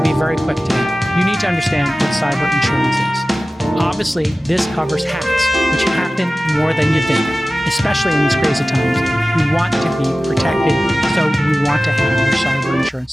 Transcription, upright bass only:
X:1
M:4/4
L:1/8
Q:"Swing 16ths" 1/4=93
K:Cdor
V:1 name="Upright bass" clef=bass
C,,2 B,,,2 G,,,2 =B,,,2 | C,,2 D,,2 E,,2 ^C,,2 | D,,2 C,,2 A,,,2 ^C,,2 | D,,2 C,,2 A,,,2 ^C,,2 |
D,,2 C,,2 A,,,2 =E,,2 |]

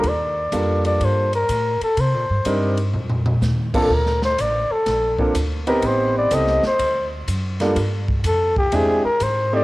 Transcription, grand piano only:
X:1
M:4/4
L:1/8
Q:"Swing" 1/4=124
K:Eblyd
V:1 name="Grand piano"
z2 [G,B,DFA]3 z3 | z2 [G,CDEB] z4 [B,CDFA] | z4 z [B,CDFA] z [=B,CEG=B]- | [=B,CEG=B]2 [B,CEGA] z4 [G,_B,DFA] |
z4 [^G,^B,D=E=G] z2 [A,B,_EG^B] |]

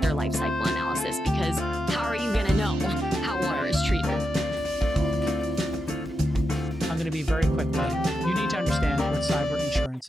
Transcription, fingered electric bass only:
X:1
M:4/4
L:1/8
Q:"Swing 16ths" 1/4=97
K:Dm
V:1 name="Fingered electric bass" clef=bass
D,,4 D,,4 | D,,4 D,,4 | D,,4 D,,4 | D,,4 D,,4 |]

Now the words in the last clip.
their life cycle analysis because how are you going to know how water right. is treated? I'm going to be very quick today. You need to understand what cyber insurance